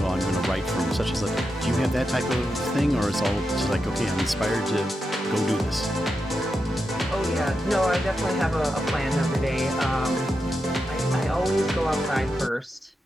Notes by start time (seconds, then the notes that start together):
Already playing: A1 E3 A3 C4 A4 C5
0.09 closed hi-hat
0.21 A1, open hi-hat, shaker
0.32 E3 A3 C4 A4 C5, closed hi-hat, shaker
0.44 A1, kick, clap, closed hi-hat, shaker
0.56 closed hi-hat
0.68 A1 E3 A3 C4 A4 B4, clap, open hi-hat, shaker
0.79 cross-stick, closed hi-hat, shaker
0.91 A2, kick, closed hi-hat, shaker
1.03 closed hi-hat
1.14 A1, open hi-hat, shaker
1.26 A1 E3 A3 C4 A4 B4, closed hi-hat, shaker
1.38 A2, kick, cross-stick, clap, closed hi-hat, shaker
1.50 E3 A3 C4 A4 B4, closed hi-hat
1.61 E2, open hi-hat, shaker
1.73 E3 A3 C4 A4 D5, closed hi-hat, shaker
1.85 F1 F3 C4 C5, kick, closed hi-hat, shaker
1.97 closed hi-hat
2.08 F1, open hi-hat, shaker
2.20 F3 A3 C4 A4 C5, closed hi-hat, shaker
2.32 F1, kick, clap, closed hi-hat, shaker
2.43 closed hi-hat
2.55 F1 F3 A3 C4 A4 C5, open hi-hat, shaker
2.67 cross-stick, closed hi-hat, shaker
2.79 F2, kick, closed hi-hat, shaker
2.90 closed hi-hat
3.02 F1, open hi-hat, shaker
3.14 F1 F3 A3 C4 A4 C5, closed hi-hat, shaker
3.25 F2, kick, clap, closed hi-hat, shaker
3.37 F3 A3 C4 A4 C5, closed hi-hat
3.49 C2, open hi-hat, shaker
3.61 F3 A3 C4 A4 D5, closed hi-hat, shaker
3.72 G1 D3 G3 B3 G4 B4, kick, closed hi-hat, shaker
3.84 closed hi-hat
3.96 G1, open hi-hat, shaker
4.08 D3 G3 B3 G4 B4, closed hi-hat, shaker
4.19 G1, kick, clap, closed hi-hat, shaker
4.31 open hi-hat
4.43 G1 D3 G3 B3 G4 A4, clap, open hi-hat, shaker
4.54 cross-stick, closed hi-hat, shaker
4.66 closed hi-hat, shaker
4.78 closed hi-hat
4.90 open hi-hat, shaker
5.01 D3 G3 B3 G4 A4, closed hi-hat, shaker
5.13 cross-stick, clap, closed hi-hat, shaker
5.25 D3 G3 B3 G4 A4, closed hi-hat
5.36 open hi-hat, shaker
5.48 D3 G3 B3 G4 D5, closed hi-hat, shaker
5.60 A1 E3 A3 C4 A4 C5, kick, closed hi-hat, shaker
5.72 closed hi-hat
5.83 A1, open hi-hat, shaker
5.95 E3 A3 C4 A4 C5, closed hi-hat, shaker
6.07 A1, kick, clap, closed hi-hat, shaker
6.18 closed hi-hat
6.30 A1 E3 A3 C4 A4 B4, open hi-hat, shaker
6.42 cross-stick, closed hi-hat, shaker
6.54 A2, kick, closed hi-hat, shaker
6.65 closed hi-hat
6.77 A1, open hi-hat, shaker
6.89 A1 E3 A3 C4 A4 B4, closed hi-hat, shaker
7.00 A2, kick, clap, closed hi-hat, shaker
7.12 E3 A3 C4 A4 B4, closed hi-hat
7.24 E2, open hi-hat, shaker
7.36 E3 A3 C4 A4 D5, closed hi-hat, shaker
7.47 A1 A3 C4 A4, kick, closed hi-hat, shaker
7.59 closed hi-hat
7.71 A1, open hi-hat, shaker
7.82 E3 A3 C4 A4 C5, closed hi-hat, shaker
7.94 A1, kick, clap, closed hi-hat, shaker
8.06 closed hi-hat
8.18 A1 E3 A3 C4 A4 B4, clap, open hi-hat, shaker
8.29 cross-stick, closed hi-hat, shaker
8.41 A2, kick, closed hi-hat, shaker
8.53 closed hi-hat
8.64 A1, open hi-hat, shaker
8.76 A1 E3 A3 C4 A4 B4, closed hi-hat, shaker
8.88 A2, kick, cross-stick, clap, closed hi-hat, shaker
9.00 E3 A3 C4 A4 B4, closed hi-hat
9.11 E2, open hi-hat, shaker
9.23 E3 A3 C4 A4 D5, closed hi-hat, shaker
9.35 F1 F3 A3 C4 A4 C5, kick, closed hi-hat, shaker
9.47 closed hi-hat
9.58 F1, open hi-hat, shaker
9.70 F3 A3 C4 A4 C5, closed hi-hat, shaker
9.82 F1, kick, clap, closed hi-hat, shaker
9.93 closed hi-hat
10.05 F1 F3 A3 C4 A4 C5, open hi-hat, shaker
10.17 cross-stick, closed hi-hat, shaker
10.28 F2, kick, closed hi-hat, shaker
10.40 closed hi-hat
10.52 F1, open hi-hat, shaker
10.64 F1 F3 A3 C4 A4 C5, closed hi-hat, shaker
10.75 F2, kick, clap, closed hi-hat, shaker
10.87 F3 A3 C4 A4 C5, closed hi-hat
10.99 C2, open hi-hat, shaker
11.11 F3 A3 C4 A4 D5, closed hi-hat, shaker
11.22 G1 D3 G3 B3 G4 B4, kick, closed hi-hat, shaker
11.34 closed hi-hat
11.46 G1, open hi-hat, shaker
11.57 D3 G3 B3 G4 B4, closed hi-hat, shaker
11.69 G1, kick, clap, closed hi-hat, shaker
11.81 closed hi-hat
11.93 G1 D3 G3 B3 G4 A4, clap, open hi-hat, shaker
12.04 cross-stick, closed hi-hat, shaker
12.16 G2, kick, closed hi-hat, shaker
12.28 closed hi-hat
12.39 G1, open hi-hat, shaker